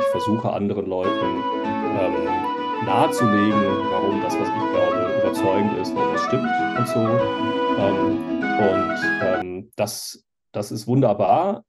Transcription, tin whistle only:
0, 0, Header, 1, 2, 480
1, 0, Start_track
1, 0, Key_signature, 3, "major"
1, 0, Tempo, 307850
1, 1611, Time_signature, 4, 2, 24, 8
1, 14683, End_track
2, 0, Start_track
2, 0, Title_t, "Tin whistle"
2, 0, Program_c, 0, 75
2, 0, Note_on_c, 0, 85, 86
2, 177, Note_off_c, 0, 85, 0
2, 196, Note_on_c, 0, 83, 76
2, 631, Note_off_c, 0, 83, 0
2, 1619, Note_on_c, 0, 85, 94
2, 1900, Note_on_c, 0, 83, 77
2, 1923, Note_off_c, 0, 85, 0
2, 2096, Note_off_c, 0, 83, 0
2, 2110, Note_on_c, 0, 83, 77
2, 2552, Note_on_c, 0, 81, 76
2, 2576, Note_off_c, 0, 83, 0
2, 2856, Note_on_c, 0, 80, 66
2, 2880, Note_off_c, 0, 81, 0
2, 3056, Note_on_c, 0, 81, 77
2, 3079, Note_off_c, 0, 80, 0
2, 3330, Note_on_c, 0, 83, 72
2, 3354, Note_off_c, 0, 81, 0
2, 3521, Note_off_c, 0, 83, 0
2, 3530, Note_on_c, 0, 81, 83
2, 3803, Note_on_c, 0, 83, 76
2, 3826, Note_off_c, 0, 81, 0
2, 3997, Note_off_c, 0, 83, 0
2, 4006, Note_on_c, 0, 83, 80
2, 4201, Note_off_c, 0, 83, 0
2, 4201, Note_on_c, 0, 83, 57
2, 4268, Note_on_c, 0, 81, 80
2, 4292, Note_off_c, 0, 83, 0
2, 4469, Note_on_c, 0, 83, 80
2, 4492, Note_off_c, 0, 81, 0
2, 4945, Note_off_c, 0, 83, 0
2, 4954, Note_on_c, 0, 86, 97
2, 5409, Note_off_c, 0, 86, 0
2, 5439, Note_on_c, 0, 85, 90
2, 5922, Note_on_c, 0, 83, 98
2, 5945, Note_off_c, 0, 85, 0
2, 6416, Note_on_c, 0, 81, 85
2, 6439, Note_off_c, 0, 83, 0
2, 6708, Note_on_c, 0, 80, 77
2, 6731, Note_off_c, 0, 81, 0
2, 6890, Note_on_c, 0, 81, 85
2, 6913, Note_off_c, 0, 80, 0
2, 7096, Note_off_c, 0, 81, 0
2, 7105, Note_on_c, 0, 85, 64
2, 7207, Note_on_c, 0, 83, 81
2, 7230, Note_off_c, 0, 85, 0
2, 7388, Note_on_c, 0, 85, 91
2, 7412, Note_off_c, 0, 83, 0
2, 7662, Note_on_c, 0, 88, 99
2, 7686, Note_off_c, 0, 85, 0
2, 7880, Note_on_c, 0, 85, 92
2, 7904, Note_off_c, 0, 88, 0
2, 8325, Note_off_c, 0, 85, 0
2, 8334, Note_on_c, 0, 81, 81
2, 8546, Note_on_c, 0, 83, 43
2, 8569, Note_off_c, 0, 81, 0
2, 8623, Note_on_c, 0, 81, 70
2, 8647, Note_off_c, 0, 83, 0
2, 8759, Note_on_c, 0, 80, 58
2, 8783, Note_off_c, 0, 81, 0
2, 8824, Note_on_c, 0, 81, 74
2, 8848, Note_off_c, 0, 80, 0
2, 9097, Note_off_c, 0, 81, 0
2, 9293, Note_on_c, 0, 83, 85
2, 9577, Note_on_c, 0, 86, 94
2, 9600, Note_off_c, 0, 83, 0
2, 9780, Note_on_c, 0, 88, 88
2, 9804, Note_off_c, 0, 86, 0
2, 10043, Note_on_c, 0, 90, 96
2, 10066, Note_off_c, 0, 88, 0
2, 10538, Note_on_c, 0, 88, 87
2, 10561, Note_off_c, 0, 90, 0
2, 10709, Note_off_c, 0, 88, 0
2, 10718, Note_on_c, 0, 88, 103
2, 10999, Note_on_c, 0, 85, 88
2, 11022, Note_off_c, 0, 88, 0
2, 11210, Note_on_c, 0, 83, 87
2, 11233, Note_off_c, 0, 85, 0
2, 12650, Note_off_c, 0, 83, 0
2, 13135, Note_on_c, 0, 90, 90
2, 13580, Note_off_c, 0, 90, 0
2, 13592, Note_on_c, 0, 88, 95
2, 13866, Note_on_c, 0, 90, 105
2, 13889, Note_off_c, 0, 88, 0
2, 14066, Note_on_c, 0, 92, 104
2, 14090, Note_off_c, 0, 90, 0
2, 14358, Note_on_c, 0, 88, 98
2, 14382, Note_off_c, 0, 92, 0
2, 14564, Note_on_c, 0, 90, 102
2, 14587, Note_off_c, 0, 88, 0
2, 14683, Note_off_c, 0, 90, 0
2, 14683, End_track
0, 0, End_of_file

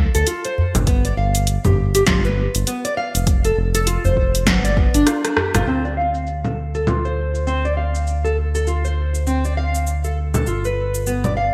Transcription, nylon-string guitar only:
0, 0, Header, 1, 2, 480
1, 0, Start_track
1, 0, Tempo, 600000
1, 698, Time_signature, 4, 2, 24, 8
1, 9226, End_track
2, 0, Start_track
2, 0, Title_t, "Nylon-string guitar"
2, 0, Program_c, 0, 24
2, 118, Note_on_c, 0, 69, 96
2, 212, Note_off_c, 0, 69, 0
2, 217, Note_on_c, 0, 65, 76
2, 346, Note_off_c, 0, 65, 0
2, 361, Note_on_c, 0, 72, 73
2, 688, Note_off_c, 0, 72, 0
2, 697, Note_on_c, 0, 59, 94
2, 826, Note_off_c, 0, 59, 0
2, 842, Note_on_c, 0, 74, 79
2, 929, Note_off_c, 0, 74, 0
2, 939, Note_on_c, 0, 77, 73
2, 1307, Note_off_c, 0, 77, 0
2, 1321, Note_on_c, 0, 67, 70
2, 1413, Note_off_c, 0, 67, 0
2, 1558, Note_on_c, 0, 67, 101
2, 1652, Note_off_c, 0, 67, 0
2, 1656, Note_on_c, 0, 65, 81
2, 1785, Note_off_c, 0, 65, 0
2, 1799, Note_on_c, 0, 71, 72
2, 2128, Note_off_c, 0, 71, 0
2, 2138, Note_on_c, 0, 59, 96
2, 2266, Note_off_c, 0, 59, 0
2, 2279, Note_on_c, 0, 74, 73
2, 2367, Note_off_c, 0, 74, 0
2, 2378, Note_on_c, 0, 77, 76
2, 2618, Note_off_c, 0, 77, 0
2, 2759, Note_on_c, 0, 69, 75
2, 2852, Note_off_c, 0, 69, 0
2, 2998, Note_on_c, 0, 69, 93
2, 3092, Note_off_c, 0, 69, 0
2, 3095, Note_on_c, 0, 65, 79
2, 3225, Note_off_c, 0, 65, 0
2, 3240, Note_on_c, 0, 72, 74
2, 3568, Note_off_c, 0, 72, 0
2, 3577, Note_on_c, 0, 59, 93
2, 3706, Note_off_c, 0, 59, 0
2, 3716, Note_on_c, 0, 74, 74
2, 3806, Note_off_c, 0, 74, 0
2, 3814, Note_on_c, 0, 59, 75
2, 3951, Note_off_c, 0, 59, 0
2, 3957, Note_on_c, 0, 62, 75
2, 4051, Note_off_c, 0, 62, 0
2, 4053, Note_on_c, 0, 65, 79
2, 4137, Note_off_c, 0, 65, 0
2, 4198, Note_on_c, 0, 62, 75
2, 4292, Note_off_c, 0, 62, 0
2, 4297, Note_on_c, 0, 67, 72
2, 4433, Note_off_c, 0, 67, 0
2, 4441, Note_on_c, 0, 65, 107
2, 4528, Note_off_c, 0, 65, 0
2, 4538, Note_on_c, 0, 60, 81
2, 4666, Note_off_c, 0, 60, 0
2, 4679, Note_on_c, 0, 74, 60
2, 4767, Note_off_c, 0, 74, 0
2, 4777, Note_on_c, 0, 77, 67
2, 5146, Note_off_c, 0, 77, 0
2, 5159, Note_on_c, 0, 69, 60
2, 5252, Note_off_c, 0, 69, 0
2, 5399, Note_on_c, 0, 69, 91
2, 5492, Note_off_c, 0, 69, 0
2, 5499, Note_on_c, 0, 65, 69
2, 5627, Note_off_c, 0, 65, 0
2, 5641, Note_on_c, 0, 72, 65
2, 5968, Note_off_c, 0, 72, 0
2, 5976, Note_on_c, 0, 60, 83
2, 6105, Note_off_c, 0, 60, 0
2, 6120, Note_on_c, 0, 74, 64
2, 6208, Note_off_c, 0, 74, 0
2, 6216, Note_on_c, 0, 77, 60
2, 6585, Note_off_c, 0, 77, 0
2, 6596, Note_on_c, 0, 69, 70
2, 6691, Note_off_c, 0, 69, 0
2, 6839, Note_on_c, 0, 69, 88
2, 6932, Note_off_c, 0, 69, 0
2, 6939, Note_on_c, 0, 65, 70
2, 7067, Note_off_c, 0, 65, 0
2, 7078, Note_on_c, 0, 72, 64
2, 7407, Note_off_c, 0, 72, 0
2, 7415, Note_on_c, 0, 60, 80
2, 7545, Note_off_c, 0, 60, 0
2, 7561, Note_on_c, 0, 74, 69
2, 7648, Note_off_c, 0, 74, 0
2, 7658, Note_on_c, 0, 77, 66
2, 8026, Note_off_c, 0, 77, 0
2, 8036, Note_on_c, 0, 69, 67
2, 8131, Note_off_c, 0, 69, 0
2, 8279, Note_on_c, 0, 69, 89
2, 8372, Note_off_c, 0, 69, 0
2, 8378, Note_on_c, 0, 65, 75
2, 8506, Note_off_c, 0, 65, 0
2, 8521, Note_on_c, 0, 71, 66
2, 8848, Note_off_c, 0, 71, 0
2, 8856, Note_on_c, 0, 59, 82
2, 8985, Note_off_c, 0, 59, 0
2, 8998, Note_on_c, 0, 74, 65
2, 9087, Note_off_c, 0, 74, 0
2, 9094, Note_on_c, 0, 77, 58
2, 9226, Note_off_c, 0, 77, 0
2, 9226, End_track
0, 0, End_of_file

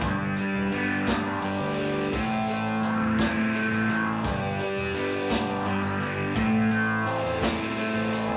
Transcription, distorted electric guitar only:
0, 0, Header, 1, 2, 480
1, 0, Start_track
1, 0, Key_signature, 0, "minor"
1, 0, Tempo, 704225
1, 13, Time_signature, 6, 3, 24, 8
1, 5704, End_track
2, 0, Start_track
2, 0, Title_t, "Distorted electric guitar"
2, 0, Program_c, 0, 30
2, 12, Note_on_c, 0, 43, 65
2, 252, Note_on_c, 0, 55, 64
2, 493, Note_on_c, 0, 59, 65
2, 729, Note_on_c, 0, 62, 69
2, 962, Note_off_c, 0, 55, 0
2, 970, Note_on_c, 0, 55, 65
2, 1212, Note_off_c, 0, 43, 0
2, 1212, Note_on_c, 0, 50, 62
2, 1450, Note_on_c, 0, 45, 72
2, 1451, Note_off_c, 0, 55, 0
2, 1451, Note_off_c, 0, 62, 0
2, 1452, Note_off_c, 0, 50, 0
2, 1452, Note_off_c, 0, 59, 0
2, 1689, Note_on_c, 0, 57, 61
2, 1931, Note_on_c, 0, 60, 63
2, 2168, Note_on_c, 0, 64, 69
2, 2400, Note_off_c, 0, 57, 0
2, 2408, Note_on_c, 0, 57, 67
2, 2648, Note_on_c, 0, 52, 69
2, 2651, Note_off_c, 0, 45, 0
2, 2887, Note_on_c, 0, 43, 75
2, 2890, Note_off_c, 0, 52, 0
2, 2890, Note_off_c, 0, 57, 0
2, 2890, Note_off_c, 0, 64, 0
2, 2891, Note_off_c, 0, 60, 0
2, 3128, Note_on_c, 0, 55, 67
2, 3363, Note_on_c, 0, 59, 66
2, 3602, Note_on_c, 0, 62, 71
2, 3840, Note_off_c, 0, 55, 0
2, 3848, Note_on_c, 0, 55, 69
2, 4088, Note_on_c, 0, 50, 72
2, 4090, Note_off_c, 0, 43, 0
2, 4327, Note_off_c, 0, 62, 0
2, 4328, Note_off_c, 0, 59, 0
2, 4329, Note_on_c, 0, 45, 71
2, 4330, Note_off_c, 0, 50, 0
2, 4330, Note_off_c, 0, 55, 0
2, 4572, Note_on_c, 0, 57, 67
2, 4809, Note_on_c, 0, 60, 59
2, 5047, Note_on_c, 0, 64, 76
2, 5282, Note_off_c, 0, 57, 0
2, 5290, Note_on_c, 0, 57, 66
2, 5531, Note_on_c, 0, 52, 67
2, 5532, Note_off_c, 0, 45, 0
2, 5704, Note_off_c, 0, 52, 0
2, 5704, Note_off_c, 0, 57, 0
2, 5704, Note_off_c, 0, 60, 0
2, 5704, Note_off_c, 0, 64, 0
2, 5704, End_track
0, 0, End_of_file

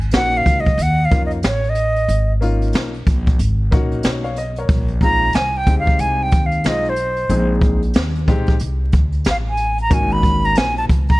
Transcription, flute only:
0, 0, Header, 1, 2, 480
1, 0, Start_track
1, 0, Tempo, 652174
1, 1537, Time_signature, 4, 2, 24, 8
1, 8240, End_track
2, 0, Start_track
2, 0, Title_t, "Flute"
2, 0, Program_c, 0, 73
2, 110, Note_on_c, 0, 78, 107
2, 274, Note_on_c, 0, 77, 94
2, 285, Note_off_c, 0, 78, 0
2, 444, Note_on_c, 0, 75, 90
2, 455, Note_off_c, 0, 77, 0
2, 605, Note_on_c, 0, 78, 99
2, 616, Note_off_c, 0, 75, 0
2, 773, Note_on_c, 0, 77, 89
2, 784, Note_off_c, 0, 78, 0
2, 915, Note_off_c, 0, 77, 0
2, 926, Note_on_c, 0, 75, 83
2, 970, Note_off_c, 0, 75, 0
2, 1080, Note_on_c, 0, 73, 87
2, 1247, Note_on_c, 0, 75, 87
2, 1258, Note_off_c, 0, 73, 0
2, 1712, Note_off_c, 0, 75, 0
2, 3697, Note_on_c, 0, 82, 108
2, 3935, Note_on_c, 0, 80, 106
2, 3946, Note_off_c, 0, 82, 0
2, 4099, Note_on_c, 0, 79, 103
2, 4110, Note_off_c, 0, 80, 0
2, 4258, Note_off_c, 0, 79, 0
2, 4263, Note_on_c, 0, 77, 96
2, 4418, Note_on_c, 0, 80, 103
2, 4429, Note_off_c, 0, 77, 0
2, 4584, Note_on_c, 0, 79, 98
2, 4595, Note_off_c, 0, 80, 0
2, 4755, Note_on_c, 0, 77, 89
2, 4766, Note_off_c, 0, 79, 0
2, 4911, Note_on_c, 0, 75, 99
2, 4922, Note_off_c, 0, 77, 0
2, 5074, Note_on_c, 0, 72, 83
2, 5085, Note_off_c, 0, 75, 0
2, 5545, Note_off_c, 0, 72, 0
2, 6848, Note_on_c, 0, 77, 97
2, 6892, Note_off_c, 0, 77, 0
2, 6988, Note_on_c, 0, 80, 91
2, 7199, Note_off_c, 0, 80, 0
2, 7224, Note_on_c, 0, 82, 94
2, 7312, Note_on_c, 0, 80, 103
2, 7323, Note_off_c, 0, 82, 0
2, 7451, Note_on_c, 0, 83, 106
2, 7462, Note_off_c, 0, 80, 0
2, 7693, Note_on_c, 0, 82, 108
2, 7704, Note_off_c, 0, 83, 0
2, 7781, Note_on_c, 0, 80, 105
2, 7792, Note_off_c, 0, 82, 0
2, 7925, Note_off_c, 0, 80, 0
2, 7932, Note_on_c, 0, 81, 94
2, 7985, Note_off_c, 0, 81, 0
2, 8169, Note_on_c, 0, 82, 98
2, 8240, Note_off_c, 0, 82, 0
2, 8240, End_track
0, 0, End_of_file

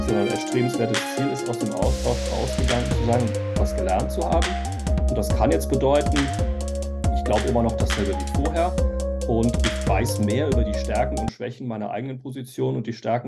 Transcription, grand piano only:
0, 0, Header, 1, 2, 480
1, 0, Start_track
1, 0, Tempo, 434783
1, 94, Time_signature, 4, 2, 24, 8
1, 12465, End_track
2, 0, Start_track
2, 0, Title_t, "Grand piano"
2, 0, Program_c, 0, 0
2, 94, Note_on_c, 0, 65, 101
2, 320, Note_off_c, 0, 65, 0
2, 333, Note_on_c, 0, 63, 77
2, 560, Note_off_c, 0, 63, 0
2, 572, Note_on_c, 0, 65, 81
2, 799, Note_off_c, 0, 65, 0
2, 813, Note_on_c, 0, 61, 85
2, 1264, Note_off_c, 0, 61, 0
2, 1294, Note_on_c, 0, 68, 79
2, 1520, Note_off_c, 0, 68, 0
2, 1533, Note_on_c, 0, 65, 77
2, 1759, Note_off_c, 0, 65, 0
2, 1773, Note_on_c, 0, 61, 85
2, 2000, Note_off_c, 0, 61, 0
2, 2014, Note_on_c, 0, 72, 101
2, 2240, Note_off_c, 0, 72, 0
2, 2252, Note_on_c, 0, 73, 85
2, 2479, Note_off_c, 0, 73, 0
2, 2493, Note_on_c, 0, 72, 80
2, 2720, Note_off_c, 0, 72, 0
2, 2734, Note_on_c, 0, 75, 80
2, 2956, Note_off_c, 0, 75, 0
2, 2973, Note_on_c, 0, 75, 87
2, 3199, Note_off_c, 0, 75, 0
2, 3214, Note_on_c, 0, 70, 78
2, 3440, Note_off_c, 0, 70, 0
2, 3453, Note_on_c, 0, 72, 81
2, 3676, Note_off_c, 0, 72, 0
2, 3692, Note_on_c, 0, 72, 96
2, 3919, Note_off_c, 0, 72, 0
2, 3934, Note_on_c, 0, 75, 101
2, 4160, Note_off_c, 0, 75, 0
2, 4174, Note_on_c, 0, 73, 84
2, 4400, Note_off_c, 0, 73, 0
2, 4413, Note_on_c, 0, 75, 76
2, 4639, Note_off_c, 0, 75, 0
2, 4654, Note_on_c, 0, 79, 81
2, 4880, Note_off_c, 0, 79, 0
2, 4893, Note_on_c, 0, 77, 93
2, 5119, Note_off_c, 0, 77, 0
2, 5133, Note_on_c, 0, 79, 79
2, 5360, Note_off_c, 0, 79, 0
2, 5373, Note_on_c, 0, 75, 77
2, 5597, Note_off_c, 0, 75, 0
2, 5613, Note_on_c, 0, 75, 90
2, 5840, Note_off_c, 0, 75, 0
2, 5853, Note_on_c, 0, 73, 108
2, 6080, Note_off_c, 0, 73, 0
2, 6093, Note_on_c, 0, 75, 77
2, 6320, Note_off_c, 0, 75, 0
2, 6333, Note_on_c, 0, 73, 80
2, 6559, Note_off_c, 0, 73, 0
2, 6574, Note_on_c, 0, 77, 92
2, 6797, Note_off_c, 0, 77, 0
2, 7054, Note_on_c, 0, 72, 74
2, 7280, Note_off_c, 0, 72, 0
2, 7293, Note_on_c, 0, 73, 86
2, 7516, Note_off_c, 0, 73, 0
2, 7533, Note_on_c, 0, 73, 80
2, 7759, Note_off_c, 0, 73, 0
2, 7773, Note_on_c, 0, 77, 102
2, 8000, Note_off_c, 0, 77, 0
2, 8013, Note_on_c, 0, 75, 75
2, 8240, Note_off_c, 0, 75, 0
2, 8252, Note_on_c, 0, 77, 79
2, 8479, Note_off_c, 0, 77, 0
2, 8493, Note_on_c, 0, 73, 78
2, 8944, Note_off_c, 0, 73, 0
2, 8974, Note_on_c, 0, 80, 76
2, 9200, Note_off_c, 0, 80, 0
2, 9213, Note_on_c, 0, 77, 76
2, 9440, Note_off_c, 0, 77, 0
2, 9454, Note_on_c, 0, 73, 82
2, 9680, Note_off_c, 0, 73, 0
2, 9694, Note_on_c, 0, 72, 104
2, 9920, Note_off_c, 0, 72, 0
2, 9933, Note_on_c, 0, 73, 88
2, 10159, Note_off_c, 0, 73, 0
2, 10174, Note_on_c, 0, 72, 80
2, 10400, Note_off_c, 0, 72, 0
2, 10414, Note_on_c, 0, 75, 80
2, 10636, Note_off_c, 0, 75, 0
2, 10653, Note_on_c, 0, 75, 91
2, 10879, Note_off_c, 0, 75, 0
2, 10893, Note_on_c, 0, 70, 81
2, 11119, Note_off_c, 0, 70, 0
2, 11133, Note_on_c, 0, 72, 82
2, 11356, Note_off_c, 0, 72, 0
2, 11373, Note_on_c, 0, 72, 94
2, 11599, Note_off_c, 0, 72, 0
2, 11614, Note_on_c, 0, 75, 97
2, 11840, Note_off_c, 0, 75, 0
2, 11854, Note_on_c, 0, 73, 83
2, 12080, Note_off_c, 0, 73, 0
2, 12093, Note_on_c, 0, 75, 78
2, 12320, Note_off_c, 0, 75, 0
2, 12335, Note_on_c, 0, 79, 82
2, 12465, Note_off_c, 0, 79, 0
2, 12465, End_track
0, 0, End_of_file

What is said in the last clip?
sondern erstrebenswertes Ziel ist, aus dem Austausch rausgegangen zu sein und was gelernt zu haben. Und das kann jetzt bedeuten, ich glaube immer noch dasselbe wie vorher und ich weiß mehr über die Stärken und Schwächen meiner eigenen Position und die Stärken